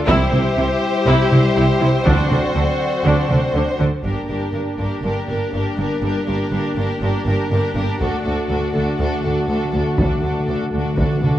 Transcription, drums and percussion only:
0.08 taiko
0.32 taiko mid
1.32 taiko mid
2.06 taiko
2.31 taiko mid
3.31 taiko mid
4.04 taiko
4.79 taiko
8.01 taiko
9.98 taiko
10.97 taiko
11.22 taiko mid

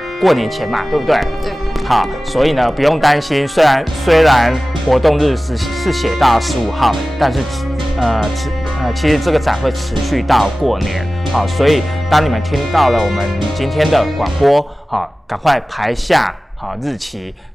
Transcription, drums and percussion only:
3.87 kick, snare, crash
4.31 snare
4.52 snare
4.74 snare
5.18 snare
5.61 kick, snare
6.05 snare
6.27 snare
6.49 snare
6.92 snare
7.35 kick, snare
7.78 snare
8.00 snare
8.21 snare
8.65 snare
9.08 kick, snare
9.52 snare
9.73 snare
9.95 snare
10.38 snare
10.81 kick, snare
11.25 snare
11.47 snare
11.68 snare
12.11 snare
12.54 kick, snare
12.97 snare
13.19 snare
13.40 snare
13.83 snare
14.26 kick, snare

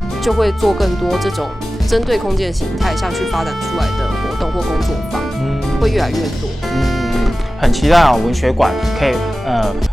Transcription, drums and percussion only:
0.09 closed hi-hat, tambourine
0.30 closed hi-hat
0.60 closed hi-hat, tambourine
0.80 kick, snare, closed hi-hat
1.10 closed hi-hat, tambourine
1.31 closed hi-hat
1.61 closed hi-hat, tambourine
1.80 kick, snare, closed hi-hat
2.10 closed hi-hat, tambourine
2.30 closed hi-hat
2.60 closed hi-hat, tambourine
2.80 kick, snare, closed hi-hat
3.10 closed hi-hat, tambourine
3.31 closed hi-hat
3.61 closed hi-hat, tambourine
3.80 kick, snare, closed hi-hat
4.10 open hi-hat, tambourine
4.31 closed hi-hat
4.60 closed hi-hat, tambourine
4.80 kick, snare, closed hi-hat
5.11 closed hi-hat, tambourine
5.31 closed hi-hat
5.62 closed hi-hat, tambourine
5.82 kick, snare
5.98 snare
6.10 snare, tambourine
6.23 snare
6.32 crash
6.62 closed hi-hat
6.82 kick, snare, closed hi-hat
7.12 closed hi-hat
7.32 closed hi-hat
7.63 closed hi-hat
7.82 kick, snare, closed hi-hat
8.13 closed hi-hat
8.33 closed hi-hat
8.64 closed hi-hat
8.83 kick, snare, closed hi-hat
9.13 closed hi-hat
9.33 closed hi-hat
9.62 closed hi-hat
9.82 kick, snare, closed hi-hat

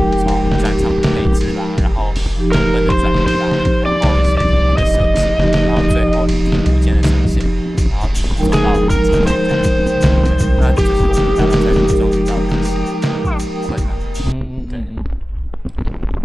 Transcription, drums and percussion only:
0.12 ride
0.28 ride
0.52 snare
0.65 ride
1.03 snare, ride
1.25 kick
1.41 ride
1.78 kick, ride
2.16 open hi-hat
2.53 snare, ride
2.90 kick, ride
3.14 snare
3.28 ride
3.51 snare
3.65 kick, ride
4.02 snare, ride
4.25 ride
4.40 kick, ride
4.78 kick, ride
5.00 kick
5.16 snare, ride
5.40 snare
5.53 snare, ride
5.77 snare
5.90 kick, ride
6.13 ride
6.29 ride
6.52 snare
6.66 ride
7.03 snare, ride
7.25 kick
7.41 ride
7.78 kick, ride, shaker
8.01 shaker
8.15 open hi-hat, shaker
8.37 shaker
8.52 snare, ride, shaker
8.74 shaker
8.90 kick, ride, shaker
9.12 snare, shaker
9.27 ride, shaker
9.49 snare, shaker
9.63 kick, ride, shaker
9.87 shaker
10.01 snare, ride, shaker
10.25 ride, shaker
10.39 kick, ride, shaker
10.62 shaker
10.77 kick, ride, shaker
10.99 kick, shaker
11.14 ride, shaker
11.18 snare
11.36 snare, shaker
11.50 snare, ride, shaker
11.73 snare, shaker
11.88 kick, ride, shaker
12.12 ride, shaker
12.26 ride, shaker
12.49 snare, shaker
12.65 ride, shaker
12.86 shaker
13.02 snare, ride, shaker
13.24 kick, shaker
13.40 ride, shaker
13.63 shaker
13.77 kick, ride, shaker
14.00 shaker
14.15 open hi-hat, shaker

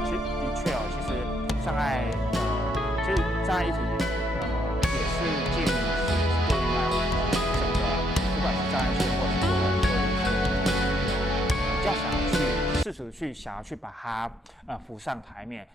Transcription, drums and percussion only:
0.66 snare
1.08 floor tom
1.49 kick, floor tom
2.12 floor tom
2.33 snare
2.75 floor tom
3.17 kick, floor tom
4.00 snare
4.42 floor tom
4.83 kick, floor tom, crash, tambourine
5.46 floor tom
5.66 snare, tambourine
6.08 floor tom, tambourine
6.50 kick, floor tom, tambourine
6.91 tambourine
7.12 floor tom
7.33 snare, tambourine
7.54 floor tom
7.74 kick, tambourine
8.16 kick, floor tom, tambourine
8.79 floor tom
9.00 snare, tambourine
9.42 floor tom, tambourine
9.83 kick, floor tom, tambourine
10.25 tambourine
10.45 floor tom
10.66 snare, tambourine
11.08 tambourine
11.50 kick, floor tom, tambourine
12.12 floor tom
12.33 snare, tambourine
12.75 floor tom, tambourine

